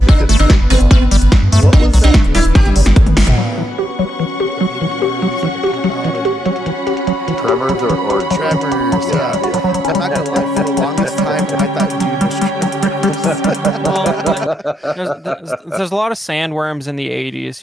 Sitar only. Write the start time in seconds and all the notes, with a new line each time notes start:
0.09 D4
0.39 D4
0.70 B3
0.91 B3
1.73 D4
2.04 D4
2.35 E4
2.55 G4